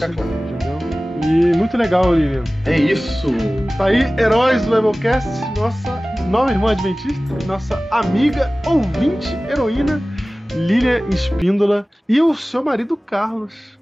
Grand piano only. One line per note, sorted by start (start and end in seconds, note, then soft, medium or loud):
0.19 0.59 D2 medium
0.19 0.59 F3 medium
0.19 0.59 A3 medium
0.19 0.59 C4 medium
0.19 0.59 E4 medium
0.32 0.54 D5 medium
0.54 0.60 E5 medium
0.61 0.89 F5 medium
0.81 1.20 F3 medium
0.81 1.21 A3 medium
0.81 1.21 C4 medium
0.81 1.21 E4 medium
0.91 1.20 F5 medium
1.22 1.51 G5 medium
1.53 1.82 F5 medium
1.84 1.89 E5 medium
2.03 2.43 E5 medium
2.66 3.06 G3 medium
2.66 3.06 B3 medium
2.66 3.06 C4 medium
2.66 3.06 E4 medium
2.76 3.08 C5 medium
3.07 3.36 E5 medium
3.38 3.67 E5 medium
3.68 3.95 G5 medium
3.89 4.29 F3 medium
3.89 4.29 G#3 medium
3.89 4.29 B3 medium
3.89 4.30 D#4 medium
3.94 4.00 D#5 medium
3.99 4.32 F5 medium
4.31 4.36 D#5 medium
4.49 4.91 F3 medium
4.49 4.91 G#3 medium
4.49 4.91 B3 medium
4.49 4.91 D#4 medium
4.49 4.89 D#5 medium
5.12 5.41 G5 loud
5.25 5.42 E3 medium
5.25 5.42 G3 medium
5.25 5.42 B3 medium
5.25 5.42 D4 medium
5.42 5.72 A5 medium
5.85 6.03 G5 medium
6.04 6.44 F5 medium
6.18 6.35 E3 medium
6.18 6.35 G3 medium
6.18 6.35 B3 medium
6.18 6.35 E4 medium
6.47 6.76 G5 loud
6.78 7.56 A#5 medium
7.30 7.40 E3 medium
7.30 7.40 G3 medium
7.30 7.40 A#3 medium
7.30 7.40 C#4 medium
7.70 8.03 D5 medium
8.01 8.20 E3 medium
8.01 8.20 G3 medium
8.01 8.20 A3 medium
8.01 8.20 C4 medium
8.01 8.32 F5 medium
8.33 8.62 F5 medium
8.64 8.96 E5 medium
8.94 9.41 D3 medium
8.94 9.41 F#3 medium
8.94 9.41 G3 medium
8.94 9.41 B3 medium
8.94 9.26 D5 medium
9.25 9.43 E5 medium
9.44 9.56 D5 medium
9.57 10.03 C#5 medium
9.76 9.86 C#3 medium
9.76 9.87 F3 medium
9.76 9.87 G3 medium
9.76 9.87 C4 medium
10.51 10.79 C5 medium
10.82 11.00 A4 medium
11.00 11.11 G4 medium
11.13 11.42 C5 medium
11.31 11.42 F3 medium
11.31 11.42 A3 medium
11.31 11.42 C4 medium
11.31 11.42 E4 medium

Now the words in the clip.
vai ficar claro. Entendeu? E muito legal, Lilian. É isso! Está aí, heróis do Biblecast, nossa nova irmã adventista, nossa amiga, ouvinte, heroína, Lilian Espíndola e o seu marido Carlos.